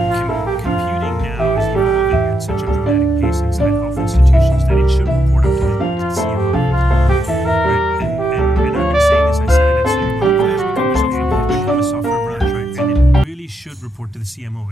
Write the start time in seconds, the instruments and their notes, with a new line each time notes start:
Already playing: upright bass A#1, upright piano F3 F4 F5
0.09 trumpet F4
0.28 upright piano A#3 A4 A#4, trumpet E4
0.46 trumpet G4
0.64 upright bass F2, upright piano F3 F4 F5, trumpet F4
1.02 upright piano A#3 A4 A#4
1.19 upright bass A1
1.38 upright piano E3 E4 E5, trumpet G4
1.56 upright piano E3 E4 E5, trumpet A4
1.75 upright piano G3 G4 A4, trumpet G4
2.11 upright bass E2, upright piano E3 E4 E5
2.48 upright bass E2, upright piano G3 G4 A4
2.66 upright bass D2, upright piano G3 G4 A4
2.86 upright piano D3 D4 D5
3.22 upright piano F3 F4 A4
3.58 upright bass A1, upright piano D3 D4 D5
3.96 upright piano F3 F4 A4
4.14 upright bass C2
4.33 upright piano E3 E4 E5
4.51 upright piano E3 E4 E5
4.70 upright piano G3 G4 A#4
5.06 upright bass C2, upright piano E3 E4 E5
5.43 upright bass E2, upright piano G3 G4 A#4
5.61 upright bass F2, upright piano G3 G4 A#4
5.80 upright piano F3 F4 F5
5.98 trumpet F4
6.16 upright piano A3 A4 C5, trumpet E4
6.35 trumpet G4
6.53 upright bass C2, upright piano F3 F4 F5, trumpet A4
6.72 trumpet F4
6.90 upright piano A3 A4 C5
7.09 upright bass E2, trumpet G4
7.26 upright piano E3 E4 E5, trumpet A4
7.45 upright piano E3 E4 E5, trumpet A#4
7.64 upright piano G3 G4 A#4
8.00 upright bass A1, upright piano E3 E4 E5
8.19 trumpet G4
8.37 upright bass C#2, upright piano G3 G4 A4
8.56 upright bass D2, upright piano G3 G4 A4, trumpet A4
8.74 upright piano F3 F4 F5, trumpet C#5
8.93 trumpet D5
9.12 upright piano A3 A4 A5
9.47 upright bass D2, upright piano F4 F5 F6, trumpet C5
9.85 upright piano C4 C5 C6, trumpet A4
10.02 upright bass A1
10.21 upright piano G3 G4 G5, trumpet G4
10.39 upright piano G3 G4 G5, trumpet A4
10.58 trumpet F#4
10.76 upright piano C4 C5 C6, trumpet G4
10.94 upright bass D2, upright piano C4 C5 C6, trumpet A4
11.13 trumpet F#4
11.31 upright bass A1, upright piano A3 A4 A5
11.49 upright bass G1, upright piano F#3 F#4 F#5
11.67 upright piano D4 D5 D6
12.04 upright piano A#3 A#4 A#5
12.40 upright bass G2, upright piano G4 G5 G6
12.78 upright piano D4 D5 D6
12.95 upright bass C2
13.14 upright piano G3 G4 G5